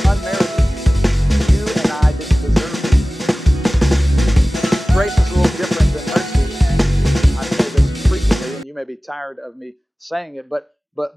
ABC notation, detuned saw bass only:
X:1
M:4/4
L:1/16
Q:1/4=167
K:F#dor
V:1 name="Detuned saw bass" clef=bass
F,,, z4 z F,,, z3 F,,,4 C,, z | C,, z4 z C,, z4 G,,, z4 | C,, z4 z C,, z3 C,,4 G,,,2 | F,,, z4 z F,,, z4 C,, z4 |
F,,, z4 z F,,, z3 F,,,4 C,, z | C,, z4 z C,, z4 G,,, z4 |]